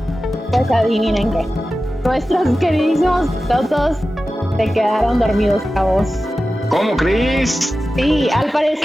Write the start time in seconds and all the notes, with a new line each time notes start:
Already playing: F#1 C#4 F#4 G#4 B4 E5 F#5
0.08 high conga
0.23 F#1 A4
0.33 A3 C#4 E4 G#4, muted conga
0.48 F#2, high conga
0.57 low conga
0.73 F#2
0.82 A3 C#4 E4 G#4, muted conga
1.07 F#1 E4
1.22 muted conga
1.31 E4, high conga
1.46 F#1
1.56 A3 C#4 E4 G#4, high conga
1.71 A4, muted conga, low conga
1.81 F#1
2.05 A4, muted conga, high conga, low conga
2.20 F#1
2.30 A3 C#4 E4 G#4
2.45 F#2 A4, high conga, low conga
2.55 muted conga
2.70 F#2
2.78 A3 C#4 E4 G#4 C#5
2.95 muted conga
3.04 F#1
3.28 high conga
3.43 F#1, muted conga
3.53 A3 C#4 E4 G#4, high conga
3.77 F#1, muted conga
4.02 high conga
4.17 F#1 C#5
4.26 A3 C#4 E4 G#4, muted conga
4.42 F#2, high conga
4.52 low conga
4.66 F#2, muted conga
4.75 C4 D4 E4 G4 A4 B4 G5 B5
4.98 A1 G4 E5
5.15 muted conga
5.21 G4
5.25 G4, high conga
5.40 A1
5.49 C4 E4 G4 B4, muted conga, high conga
5.63 C4 F#4, low conga
5.74 A1
5.99 F#4, muted conga, high conga, low conga
6.14 A1
6.23 C4 E4 G4 B4
6.38 A2 F#4, muted conga, high conga, low conga
6.63 A2
6.72 C4 E4 G4 B4 A5
6.97 A1, muted conga
7.22 high conga
7.37 A1, muted conga
7.46 C4 E4 G4 B4, high conga
7.71 A1
7.86 muted conga
7.95 high conga
8.10 A1 B4
8.20 C4 E4 G4 B4, muted conga
8.35 A2, high conga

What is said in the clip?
Pues adivinen qué. Nuestros queridísimos pilotos se quedaron dormidos cabos. ¿Cómo crees? Sí, al parecer.